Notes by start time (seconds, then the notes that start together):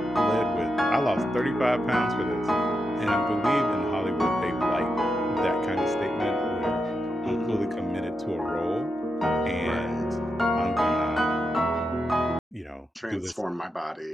Already playing: B1 D#4 B4 F5 G#5 B5
0.00 F4
0.16 A#3 D#5 G#5 B5 D#6
0.38 F4
0.59 D#4
0.78 C#4 G#5 C#6 F6 G#6
0.98 D#4
1.17 B1
1.36 D#4
1.55 G#4
1.76 A#3
1.92 B1 F#5 B5 D#6 F#6
2.12 D#4
2.30 G#4
2.48 A#3 D#5 G#5 B5 D#6
2.68 G#4
2.87 D#4
3.08 C#4 F5 A#5 C#6 F6
3.26 D#4
3.44 G#4 D#5 G#5 B5 D#6
3.64 D#4
3.83 G#4
4.04 A#3
4.20 B1 C#5 F#5 A#5 C#6
4.42 D#4
4.61 F4 D#5 G#5 B5 D#6
4.79 A#3
4.97 F4 B4 F5 G#5 B5
5.18 D#4
5.37 C#4 A#4 D#5 F#5 A#5
5.59 D#4
5.77 F4 G#4 C#5 F5 G#5
6.00 D#4
6.20 F4 F#4 B4 D#5 F#5
6.43 A#3
6.63 A#1 A#4 D#5 F#5 A#5
6.89 D#4
7.09 F4
7.30 A#3
7.52 F4
7.73 D#4
7.95 C#4
8.18 D#4
8.39 F4 G#5 A#5
8.45 D#6 F6
8.62 D#4
8.83 F4
9.03 A#3
9.21 D#1 D#2 A#4 D#5 F#5 A#5
9.63 A#2
10.01 F#3
10.40 A#3 F5 A#5 C#6 F6
10.77 D#4 D#5 G#5 B5 D#6
11.16 A#3 F#5 B5 D#6 F#6
11.55 E1 E2 E5 A#5 C#6 E6
11.92 B2
12.10 D#5 G#5 B5 D#6
12.29 E3